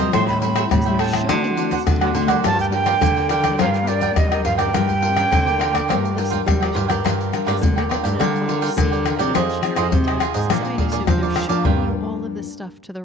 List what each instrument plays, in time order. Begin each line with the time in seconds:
Already playing: nylon-string guitar G2, cavaquinho D#5
0.00 cavaquinho A#4 C5
0.13 nylon-string guitar A2 G3 C4 E4, cavaquinho A4 C5 E5 G5, flute C6, pandeiro, tamborim, shaker, surdo
0.28 flute B5, pandeiro, shaker, surdo
0.41 nylon-string guitar G3 C4 E4, cavaquinho A4 C5 E5 G5, flute B5, pandeiro, shaker
0.55 cavaquinho A4 C5 E5 G5, pandeiro, tamborim, shaker
0.71 nylon-string guitar A2 E3, flute B5, pandeiro, tamborim, shaker, surdo
0.85 nylon-string guitar G3 C4 E4, cavaquinho C5 E5 G5, pandeiro, shaker
0.98 cavaquinho A4 C5 E5 G5, flute A5, pandeiro, tamborim
1.13 cavaquinho C5 E5 G5, pandeiro, tamborim, shaker, surdo
1.29 nylon-string guitar D3 A3 C4 F#4, cavaquinho D4 C5 D5 F#5, pandeiro, tamborim, shaker, surdo
1.44 pandeiro, shaker
1.56 nylon-string guitar A3 C4 F#4, cavaquinho D4 C5 D5 F#5, pandeiro, shaker
1.71 cavaquinho D4 C5 D5 F#5, pandeiro, shaker, surdo
1.86 nylon-string guitar A2 D3, pandeiro, tamborim, shaker, surdo
2.01 nylon-string guitar A3 C4 F#4, cavaquinho C5 D5 F#5, pandeiro, tamborim, shaker
2.14 nylon-string guitar D3, cavaquinho D4 C5 D5 F#5, pandeiro, shaker
2.28 nylon-string guitar D4 F4 A#4, cavaquinho C5 D5 F#5, pandeiro, tamborim, shaker, surdo
2.43 nylon-string guitar G2 G3, cavaquinho F4 A#4 D5 G5, flute A5, pandeiro, tamborim, shaker, surdo
2.59 flute G5, pandeiro, shaker, surdo
2.71 nylon-string guitar D4 F4 A#4, cavaquinho F4 A#4 D5 G5, flute G5, pandeiro
2.85 cavaquinho F4 A#4 D5 G5, pandeiro, tamborim, shaker
3.01 nylon-string guitar D3, pandeiro, tamborim, shaker, surdo
3.16 nylon-string guitar D4 F4 A#4, cavaquinho A#4 D5 G5, pandeiro, shaker
3.29 cavaquinho F4 A#4 D5 G5, flute G5, pandeiro, tamborim, shaker
3.43 cavaquinho A#4 D5 G5, pandeiro, tamborim, shaker, surdo
3.58 nylon-string guitar G2 G3 D4 F4 A#4, cavaquinho F4 A#4 D5 G5, flute F5, pandeiro, tamborim, shaker, surdo
3.74 pandeiro, shaker
3.87 nylon-string guitar D4 F4 A#4, cavaquinho F4 A#4 D5 G5, flute D5, pandeiro, shaker
4.01 cavaquinho F4 A#4 D5 G5, pandeiro, shaker, surdo
4.16 nylon-string guitar D3 G3, flute D#5, pandeiro, tamborim, shaker, surdo
4.31 nylon-string guitar D4 F4 A#4, cavaquinho A#4 D5 G5, pandeiro, tamborim, shaker
4.45 nylon-string guitar G2, cavaquinho F4 A#4 D5 G5, flute F5, pandeiro, surdo
4.58 nylon-string guitar D4 F4 A#4, cavaquinho A#4 D5 G5, flute G5, pandeiro, tamborim, shaker, surdo
4.73 nylon-string guitar G2 G3 D4 F4 A#4, cavaquinho F4 A#4 D5 G5, pandeiro, tamborim, shaker, surdo
4.89 pandeiro, shaker, surdo
5.02 nylon-string guitar D4 F4 A#4, cavaquinho F4 A#4 D5 G5, pandeiro
5.16 cavaquinho F4 A#4 D5 G5, pandeiro, tamborim, shaker
5.31 nylon-string guitar D3, pandeiro, tamborim, shaker, surdo
5.46 nylon-string guitar D4 F4 A#4, cavaquinho A#4 D5 G5, pandeiro, shaker
5.59 cavaquinho F4 A#4 D5 G5, pandeiro, tamborim
5.73 cavaquinho A#4 D5 G5, pandeiro, tamborim, shaker, surdo
5.88 nylon-string guitar G2 G3 D4 F4 A#4, cavaquinho F4 A#4 D5 G5, pandeiro, tamborim, shaker, surdo
6.05 pandeiro, shaker
6.17 nylon-string guitar D4 F4 A#4, cavaquinho F4 A#4 D5 G5, pandeiro, shaker
6.30 cavaquinho F4 A#4 D5 G5, pandeiro, shaker, surdo
6.46 nylon-string guitar D3 G3, pandeiro, tamborim, shaker, surdo
6.61 nylon-string guitar D4 F4 A#4, cavaquinho A#4 D5 G5, pandeiro, tamborim, shaker
6.74 nylon-string guitar G2, cavaquinho F4 A#4 D5 G5, pandeiro, surdo
6.88 nylon-string guitar D4 F4 A#4, cavaquinho A#4 D5 G5, pandeiro, tamborim, shaker, surdo
7.05 nylon-string guitar G2 G3, cavaquinho F4 A#4 D5 G5, pandeiro, tamborim, shaker, surdo
7.21 pandeiro, shaker
7.32 nylon-string guitar D4 F4 A#4, cavaquinho F4 A#4 D5 G5, pandeiro, tamborim, shaker
7.46 nylon-string guitar G2, cavaquinho F4 A#4 D5 G5, pandeiro, tamborim, shaker
7.62 nylon-string guitar D3, pandeiro, shaker, surdo
7.76 nylon-string guitar D4 F4 A#4, cavaquinho A#4 D5 G5, pandeiro, tamborim, shaker
7.89 cavaquinho F4 A#4 D5 G5, pandeiro, tamborim
8.03 nylon-string guitar G2, cavaquinho A#4 D5 G5, pandeiro, shaker
8.19 nylon-string guitar D3 G3, cavaquinho F4 A#4 D5 G5, pandeiro, tamborim, shaker, surdo
8.36 pandeiro, shaker
8.48 nylon-string guitar D4 F4 A#4, cavaquinho F4 A#4 D5 G5, pandeiro, shaker
8.61 cavaquinho F4 A#4 D5 G5, pandeiro, shaker
8.77 nylon-string guitar D3 D4 F4 A#4, pandeiro, tamborim, shaker, surdo
8.91 cavaquinho A#4 D5 G5, pandeiro, shaker
9.05 cavaquinho F4 A#4 D5 G5, pandeiro, tamborim, shaker
9.19 nylon-string guitar C3 C4 D#4 G#4, cavaquinho A#4 D5 G5, pandeiro, shaker
9.34 nylon-string guitar F2 F3, cavaquinho F4 G#4 C5 D#5, pandeiro, tamborim, shaker, surdo
9.49 pandeiro, shaker
9.62 nylon-string guitar C4 D#4 G#4, cavaquinho F4 G#4 C5 D#5, pandeiro, tamborim, shaker
9.76 nylon-string guitar F2, cavaquinho F4 G#4 C5 D#5, pandeiro, tamborim, shaker
9.92 nylon-string guitar C3, pandeiro, shaker, surdo
10.07 nylon-string guitar C4 D#4 G#4, cavaquinho G#4 C5 D#5, pandeiro, tamborim, shaker
10.20 cavaquinho F4 G#4 C5 D#5, pandeiro, tamborim, shaker
10.34 nylon-string guitar G#2, cavaquinho G#4 C5 D#5, pandeiro, shaker
10.50 nylon-string guitar A#2 F3 G#3 D4, cavaquinho G#4 A#4 D5 F5, pandeiro, tamborim, shaker, surdo
10.65 pandeiro, shaker
10.78 nylon-string guitar F3 G#3 D4, cavaquinho G#4 A#4 D5 F5, pandeiro, surdo
10.92 cavaquinho G#4 A#4 D5 F5, pandeiro, shaker
11.07 nylon-string guitar F2 F3 G#3 D4, pandeiro, tamborim, shaker, surdo
11.22 cavaquinho A#4 D5 F5, pandeiro, shaker
11.35 cavaquinho G#4 A#4 D5 F5, pandeiro, tamborim, shaker
11.49 nylon-string guitar F3 A#3 D4, cavaquinho A#4 D5 F5, pandeiro, shaker
11.64 nylon-string guitar G2 F3 A#3 D4, cavaquinho F4 A#4 D5 G5, surdo